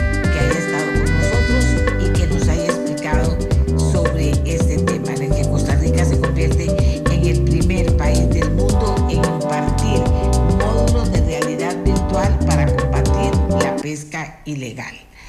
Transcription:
Already playing: G1 B3 D4 G4 D5 G5
0.13 D4, shaker
0.23 F4, kick, high conga, low conga, shaker
0.40 B1 B4, shaker
0.50 G4, cross-stick, high bongo, low conga, shaker
0.68 G4, shaker
0.79 shaker
0.95 F1 G4, high bongo, shaker
1.05 B4, shaker
1.22 D5, high conga, shaker
1.33 G1, kick, shaker
1.48 B1 D4, high conga, shaker
1.61 shaker
1.76 G1 B4, kick, high bongo, shaker
1.87 cross-stick, shaker
2.03 G4, shaker
2.15 kick, shaker
2.31 G4, high bongo, low conga, shaker
2.42 G1, kick, high conga, shaker
2.58 D5, high bongo, shaker
2.69 cross-stick, high conga, shaker
2.85 D4, shaker
2.98 shaker
3.12 B1 B4, high conga, shaker
3.23 F1, kick, low conga, shaker
3.40 G4, high bongo, high conga, shaker
3.51 C2 C4, kick, shaker
3.67 D#2 D#3 G4, high conga, shaker
3.79 shaker
3.94 C2 D5, kick, shaker
4.05 cross-stick, shaker
4.22 D4, shaker
4.33 kick, shaker
4.49 B4, shaker
4.60 kick, high conga, low conga, shaker
4.76 F2 G4, shaker
4.87 cross-stick, high bongo, low conga, shaker
5.03 G4, shaker
5.16 shaker
5.31 G1 D5, high bongo, shaker
5.43 shaker
5.58 D4, high conga, shaker
5.69 C2, kick, shaker
5.85 D#2 B4, high conga, shaker
5.98 shaker
6.13 C2 G4, kick, high bongo, shaker
6.24 cross-stick, shaker
6.40 G4, shaker
6.51 kick, shaker
6.68 D5, high bongo, low conga, shaker
6.79 C2, kick, high conga, shaker
6.95 D4, high bongo, shaker
7.05 C2, cross-stick, high conga, shaker
7.22 F4, shaker
7.34 shaker
7.49 D4, high conga, shaker
7.60 G1, kick, low conga, shaker
7.76 G1 B4, high bongo, high conga, shaker
7.88 G1 B3, kick, shaker
8.04 B1 G4 D5, high conga, shaker
8.15 D4, closed hi-hat, shaker
8.26 D5
8.31 G1 D4, kick, shaker
8.42 cross-stick, shaker
8.58 B4, shaker
8.69 D3 G3 B3 D4, kick, closed hi-hat, shaker
8.86 G4, shaker
8.97 kick, high conga, low conga, shaker
9.12 B1 D3 G3 B3 D4 G4, shaker
9.23 cross-stick, closed hi-hat, high bongo, low conga, shaker
9.39 D3 G3 B3 D4 D5, shaker
9.52 shaker
9.60 G5
9.67 F1 D4, high bongo, shaker
9.78 closed hi-hat, shaker
9.95 B4, high conga, shaker
10.06 G1, kick, shaker
10.21 B1 G4, high conga, shaker
10.33 closed hi-hat, shaker
10.49 G1 G4, kick, high bongo, shaker
10.60 cross-stick, shaker
10.77 D5, shaker
10.86 D3 G3 B3 D4, kick, closed hi-hat, shaker
11.04 D4, high bongo, low conga, shaker
11.15 G1, kick, high conga, shaker
11.32 B4, high bongo, shaker
11.42 cross-stick, closed hi-hat, high conga, shaker
11.59 G4, shaker
11.70 shaker
11.84 B1 D3 G3 B3 D4 G4, high conga, shaker
11.96 F1, kick, closed hi-hat, low conga, shaker
12.13 D5, high bongo, high conga, shaker
12.24 C2 C4, kick, shaker
12.40 D#2 D4, high conga, shaker
12.51 closed hi-hat, shaker
12.67 C2 D#3 B4, kick, shaker
12.78 cross-stick, shaker
12.95 G4, shaker
13.04 D#3 G3 C4 D4, kick, closed hi-hat, shaker
13.22 G4, shaker
13.33 kick, high conga, low conga, shaker
13.48 F2 D#3 G3 C4 D4 D5, shaker
13.61 cross-stick, closed hi-hat, high bongo, low conga, shaker
13.74 D#3 G3 C4 D4, shaker

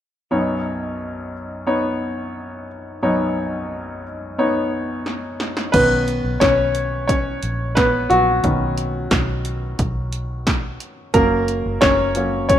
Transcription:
0.31 B1 F#2 B3 D#4 C#5
1.67 B3 D#4 C#5
3.02 B1 F#2 B3 D#4 C#5
4.38 B3 D#4 C#5
5.06 snare
5.40 snare
5.57 snare
5.72 B1 D#3 B3 C#4 B4, kick, closed hi-hat, crash
6.08 closed hi-hat
6.24 B1
6.40 B1 C#4 C#5, kick, snare, closed hi-hat
6.75 closed hi-hat
7.08 C#4 C#5, kick, closed hi-hat
7.43 A#1, closed hi-hat
7.75 B3 B4, kick, snare, closed hi-hat
8.10 A#1 F#3 F#4, closed hi-hat
8.43 B1 D#3 B3 C#4, kick, closed hi-hat
8.78 closed hi-hat
9.11 B1, kick, snare, closed hi-hat
9.45 closed hi-hat
9.79 B1, kick, closed hi-hat
10.12 closed hi-hat
10.47 kick, snare, closed hi-hat
10.80 closed hi-hat
11.14 F#1 F#3 A#3 C#4 A#4, kick, closed hi-hat
11.48 closed hi-hat
11.66 F#1
11.81 F#1 C#4 C#5, kick, snare, closed hi-hat
12.15 F#3 A#3 C#4, closed hi-hat
12.49 C#4 C#5, kick, closed hi-hat

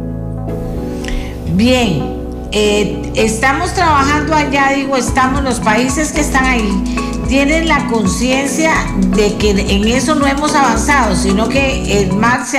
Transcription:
Already playing: A1 A2 E3 A3 B3 C#4 G#4 C#5
0.38 tabla na, tabla tin
0.47 E3 A3 B3 C#4 G#4
0.64 tabla na, tabla tin
0.73 B1 B2 D3 A3 B3 C#4
0.77 F#4
1.02 tabla na
1.19 tabla tin
1.36 F#3
1.45 A4, tabla ge
1.56 D3, tabla na
1.81 D3 A3 B3 C#4 F#4
2.00 tabla na
2.63 D3 A3 B3 C#4 F#4
2.89 D3 A3 B3 C#4, tabla na
2.93 F#4
3.18 tabla na
3.34 tabla tin
3.61 tabla ge
3.72 tabla na
3.88 tabla ge
3.99 D3 A3 B3 C#4 F#4
4.16 tabla tin
4.41 D3 A3 B3 C#4
4.45 F#4
4.81 high tom
4.97 mid tom
5.06 A1 A2 E3 A3 B3 C#4 G#4, kick, shaker
5.24 F#3, closed hi-hat, shaker
5.35 kick, shaker
5.49 F#3 A3, closed hi-hat, mid tom, shaker
5.62 B3, shaker
5.78 closed hi-hat, shaker
5.89 B3 C#4, kick, shaker
6.05 closed hi-hat, shaker
6.14 A1 E3 A3 B3 C#4 G#4, finger snap, shaker
6.32 F#3, closed hi-hat, shaker
6.43 A1, shaker
6.55 G#4
6.59 C#4, closed hi-hat, shaker
6.68 B3 C#5, shaker
6.86 closed hi-hat, shaker
6.96 E3 A3 B3 C#4 G#4, shaker
7.13 closed hi-hat, mid tom, shaker
7.22 A1 E3 A3 B3 C#4, kick, shaker
7.26 G#4
7.40 F#3, closed hi-hat, shaker
7.52 shaker
7.67 F#3, closed hi-hat, mid tom, shaker
7.78 B3, shaker
7.94 closed hi-hat, shaker
8.05 C#4, kick, shaker
8.22 closed hi-hat, shaker
8.30 E3 A3 B3 C#4, finger snap, shaker
8.34 G#4
8.48 F#3, closed hi-hat, shaker
8.60 shaker
8.75 E1 C#4, closed hi-hat, mid tom, shaker
8.86 B3, shaker
9.02 closed hi-hat, mid tom, shaker
9.12 E3 A3 B3 C#4 G#4, shaker
9.29 closed hi-hat, shaker
9.38 B1 B2 D3 A3 B3 C#4 F#4, kick, shaker
9.56 F#3, closed hi-hat, shaker
9.67 kick, shaker
9.83 F#3, closed hi-hat, mid tom, shaker
9.94 B3, shaker
10.10 closed hi-hat, shaker
10.21 D4, kick, shaker
10.30 D3
10.37 closed hi-hat, shaker
10.46 D3 A3 B3 C#5, finger snap, shaker
10.50 F#4
10.64 F#3, closed hi-hat, shaker
10.75 B1, shaker
10.91 C#4, closed hi-hat, shaker
11.02 B3 A4, shaker
11.18 closed hi-hat, shaker
11.28 D3 A3 B3 C#4 D4 F#4, shaker
11.45 closed hi-hat, mid tom, shaker
11.54 B1 D3 A3 B3 C#5, kick, shaker
11.58 F#4
11.72 F#3, closed hi-hat, shaker
11.84 shaker
11.99 F#3, closed hi-hat, mid tom, shaker
12.10 B3, shaker
12.26 closed hi-hat, shaker

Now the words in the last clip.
Bien, eh, estamos trabajando allá, digo, estamos los países que están ahí tienen la conciencia de que en eso no hemos avanzado, sino que el mar se